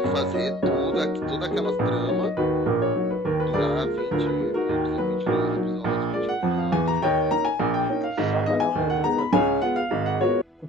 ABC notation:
X:1
M:2/4
L:1/16
Q:1/4=104
K:D#m
V:1 name="Upright piano"
[FAc]2 d2 [FAc]2 [DFA]2- | [DFA]2 G B2 A c d | [DFB]2 A c2 B A B | [GA=d] A2 B [=DEA] B2 [^DFA]- |
[DFA]2 B2 [DFA]2 z2 | z2 =d f2 e g a | [cd=g]2 a ^g2 =g2 e | z2 d g2 f a b |
[ceg]2 f e2 f [FAc]2 |]
V:2 name="Upright piano" clef=bass
[F,,,F,,]2 [F,A,C]2 [C,,C,]2 [F,A,C]2 | [D,,D,]2 [F,A,D]2 [A,,,A,,]2 [F,A,D]2 | [D,,D,]2 [A,,,A,,]2 [F,A,D]2 [D,,D,]2 | [=D,,=D,]2 [G,A,E]2 [D,,D,]2 [G,A,E]2 |
[D,,D,]2 [F,A,D]2 [A,,,A,,]2 [F,A,D]2 | [A,,,A,,]2 [G,A,E]2 [E,,E,]2 [=E,,=E,]2 | [D,,D,]2 [A,CD]2 [A,,,A,,]2 [A,CD]2 | [G,,,G,,]2 [G,B,D]2 [D,,D,]2 [G,B,D]2 |
[C,,C,]2 [G,B,E]2 [G,,,G,,]2 [G,B,E]2 |]